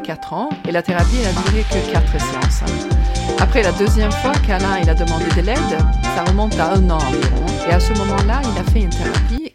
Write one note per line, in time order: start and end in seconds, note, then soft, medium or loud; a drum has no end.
0.00 0.98 G5 medium
0.51 snare medium
0.65 snare medium
0.89 snare medium
0.99 1.08 G2 loud
0.99 1.31 G3 loud
0.99 1.31 A#3 medium
0.99 1.31 D4 medium
0.99 1.31 F4 medium
0.99 1.31 A4 loud
0.99 8.66 G5 medium
0.99 kick loud
0.99 closed hi-hat medium
0.99 crash loud
0.99 downlifter medium
0.99 shaker soft
1.13 closed hi-hat soft
1.13 shaker soft
1.23 1.36 G1 medium
1.23 open hi-hat loud
1.23 shaker medium
1.36 1.43 G3 medium
1.36 1.43 A#3 medium
1.36 1.43 D4 medium
1.36 1.43 F4 medium
1.36 1.44 A4 loud
1.36 muted fingered electric bass stroke soft
1.36 shaker soft
1.47 1.56 G2 loud
1.47 kick loud
1.47 clap loud
1.47 closed hi-hat medium
1.47 shaker soft
1.61 closed hi-hat medium
1.61 shaker soft
1.71 1.80 G1 medium
1.71 1.92 G3 medium
1.71 1.92 A#3 medium
1.71 1.93 D4 medium
1.71 1.93 F4 medium
1.71 1.93 A4 loud
1.71 open hi-hat loud
1.71 shaker medium
1.85 closed hi-hat medium
1.85 shaker soft
1.95 2.21 C2 medium
1.95 2.04 G3 medium
1.95 2.04 D4 medium
1.95 2.04 D#4 medium
1.95 2.04 F4 medium
1.95 2.04 A#4 loud
1.95 kick loud
1.95 closed hi-hat medium
1.95 shaker soft
2.08 closed hi-hat soft
2.08 shaker soft
2.19 2.32 C3 medium
2.19 2.28 F4 medium
2.19 open hi-hat loud
2.19 shaker medium
2.32 2.39 F4 medium
2.32 muted fingered electric bass stroke soft
2.32 closed hi-hat soft
2.32 shaker soft
2.43 2.52 C2 medium
2.43 kick loud
2.43 clap loud
2.43 closed hi-hat medium
2.43 shaker soft
2.56 closed hi-hat soft
2.56 shaker soft
2.66 2.76 D#2 medium
2.66 3.25 G3 medium
2.66 3.25 D4 medium
2.66 3.25 D#4 medium
2.66 3.26 F4 medium
2.66 3.26 C5 loud
2.66 open hi-hat loud
2.66 shaker medium
2.80 closed hi-hat soft
2.80 shaker soft
2.91 3.00 D#2 loud
2.91 kick loud
2.91 closed hi-hat medium
2.91 shaker soft
3.04 closed hi-hat soft
3.04 shaker soft
3.15 3.28 A#1 medium
3.15 open hi-hat loud
3.15 shaker medium
3.28 3.60 G3 loud
3.28 3.61 D4 medium
3.28 3.61 D#4 medium
3.28 3.61 F4 medium
3.28 3.61 A#4 loud
3.28 muted fingered electric bass stroke soft
3.28 shaker soft
3.39 3.48 D#2 loud
3.39 kick loud
3.39 clap loud
3.39 closed hi-hat medium
3.39 shaker soft
3.52 closed hi-hat medium
3.52 shaker soft
3.63 3.72 F1 medium
3.63 3.84 G3 medium
3.63 3.85 C4 medium
3.63 3.85 D4 medium
3.63 3.85 D#4 medium
3.63 3.85 C5 loud
3.63 open hi-hat loud
3.63 shaker medium
3.76 closed hi-hat medium
3.76 shaker soft
3.87 4.13 F2 medium
3.87 3.96 G3 loud
3.87 3.96 C4 medium
3.87 3.96 D4 medium
3.87 3.96 D#4 medium
3.87 3.96 A4 loud
3.87 kick loud
3.87 closed hi-hat medium
3.87 shaker soft
4.00 4.35 D4 medium
4.00 closed hi-hat soft
4.00 shaker soft
4.11 4.24 F1 medium
4.11 open hi-hat loud
4.11 shaker medium
4.24 4.57 G3 medium
4.24 4.57 C4 medium
4.24 4.57 D4 medium
4.24 4.57 D#4 medium
4.24 4.57 A4 medium
4.24 muted fingered electric bass stroke soft
4.24 closed hi-hat soft
4.24 shaker soft
4.35 4.44 F2 medium
4.35 kick loud
4.35 clap loud
4.35 closed hi-hat medium
4.35 shaker soft
4.48 closed hi-hat soft
4.48 shaker soft
4.58 4.68 F1 medium
4.58 5.17 G3 medium
4.58 5.17 A#3 medium
4.58 5.17 D4 medium
4.58 5.18 F4 medium
4.58 5.18 A4 medium
4.58 open hi-hat loud
4.58 shaker medium
4.73 closed hi-hat soft
4.73 shaker soft
4.83 4.92 G2 loud
4.83 kick loud
4.83 closed hi-hat medium
4.83 shaker soft
4.97 closed hi-hat soft
4.97 shaker soft
5.07 5.20 G1 loud
5.07 open hi-hat loud
5.07 shaker medium
5.20 5.27 G3 medium
5.20 5.27 A#3 medium
5.20 5.27 D4 medium
5.20 5.28 F4 medium
5.20 5.28 A4 loud
5.20 muted fingered electric bass stroke soft
5.20 shaker soft
5.31 5.40 G2 loud
5.31 kick loud
5.31 clap loud
5.31 closed hi-hat medium
5.31 shaker soft
5.45 closed hi-hat medium
5.45 shaker soft
5.55 5.64 G1 medium
5.55 5.76 G3 medium
5.55 5.77 A#3 medium
5.55 5.77 D4 medium
5.55 5.77 F4 medium
5.55 5.77 A4 loud
5.55 open hi-hat loud
5.55 shaker medium
5.69 closed hi-hat medium
5.69 shaker soft
5.79 6.05 C2 medium
5.79 5.88 G3 medium
5.79 5.88 D4 medium
5.79 5.88 D#4 medium
5.79 5.88 F4 medium
5.79 5.88 A#4 loud
5.79 kick loud
5.79 closed hi-hat medium
5.79 shaker soft
5.93 closed hi-hat soft
5.93 shaker soft
6.03 6.16 C3 medium
6.03 6.12 F4 medium
6.03 open hi-hat loud
6.03 shaker medium
6.16 6.23 F4 medium
6.16 muted fingered electric bass stroke soft
6.16 closed hi-hat soft
6.16 shaker soft
6.27 6.36 C2 medium
6.27 kick loud
6.27 clap loud
6.27 closed hi-hat medium
6.27 shaker soft
6.41 closed hi-hat soft
6.41 shaker soft
6.50 6.60 D#2 medium
6.50 7.09 G3 medium
6.50 7.09 D4 medium
6.50 7.09 D#4 medium
6.50 7.10 F4 medium
6.50 7.10 C5 loud
6.50 open hi-hat loud
6.50 shaker medium
6.65 closed hi-hat soft
6.65 shaker soft
6.75 6.84 D#2 loud
6.75 kick loud
6.75 closed hi-hat medium
6.75 shaker soft
6.89 closed hi-hat soft
6.89 shaker soft
6.99 7.12 A#1 medium
6.99 7.14 G4 medium
6.99 open hi-hat loud
6.99 shaker medium
7.12 7.45 G3 loud
7.12 7.45 D4 medium
7.12 7.45 D#4 medium
7.12 7.45 F4 medium
7.12 7.45 A#4 loud
7.12 muted fingered electric bass stroke soft
7.12 shaker soft
7.23 7.32 D#2 loud
7.23 kick loud
7.23 clap loud
7.23 closed hi-hat medium
7.23 shaker soft
7.36 closed hi-hat medium
7.36 shaker soft
7.47 7.56 F1 medium
7.47 7.68 G3 medium
7.47 7.69 C4 medium
7.47 7.69 D4 medium
7.47 7.69 D#4 medium
7.47 7.69 C5 loud
7.47 open hi-hat loud
7.47 shaker medium
7.60 8.27 A4 loud
7.60 closed hi-hat medium
7.60 shaker soft
7.71 7.97 F2 medium
7.71 7.80 G3 loud
7.71 7.80 C4 medium
7.71 7.80 D4 medium
7.71 7.80 D#4 medium
7.71 7.80 A4 loud
7.71 kick loud
7.71 closed hi-hat medium
7.71 shaker soft
7.84 closed hi-hat soft
7.84 shaker soft
7.95 8.21 F1 medium
7.95 open hi-hat loud
7.95 shaker medium
8.08 8.41 G3 medium
8.08 8.41 C4 medium
8.08 8.41 D4 medium
8.08 8.41 D#4 medium
8.08 8.41 A4 medium
8.08 closed hi-hat soft
8.08 shaker soft
8.19 8.36 F2 medium
8.19 kick loud
8.19 clap loud
8.19 closed hi-hat medium
8.19 shaker soft
8.32 closed hi-hat soft
8.32 shaker soft
8.43 8.60 F1 medium
8.43 9.01 G3 medium
8.43 9.02 A#3 medium
8.43 9.02 D4 medium
8.43 9.02 F4 medium
8.43 9.02 A4 medium
8.43 open hi-hat loud
8.43 shaker medium
8.57 closed hi-hat soft
8.57 shaker soft
8.67 8.76 G2 loud
8.67 9.38 G5 medium
8.67 kick loud
8.67 closed hi-hat medium
8.67 shaker soft
8.80 closed hi-hat soft
8.80 shaker soft
8.91 9.04 G1 loud
8.91 open hi-hat loud
8.91 shaker medium
9.04 9.11 G3 medium
9.04 9.12 A#3 medium
9.04 9.12 D4 medium
9.04 9.12 F4 medium
9.04 9.12 A4 loud
9.04 muted fingered electric bass stroke soft
9.04 shaker soft
9.15 9.24 G2 loud
9.15 kick loud
9.15 clap loud
9.15 closed hi-hat medium
9.15 shaker soft
9.29 closed hi-hat medium
9.29 shaker soft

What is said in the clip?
quatre ans et la thérapie elle a duré que quatre séances. Hein. Après la deuxième fois qu'Alain il a demandé de l'aide, ça remonte à un an environ. Hein. Et à ce moment-là, il a fait une thérapie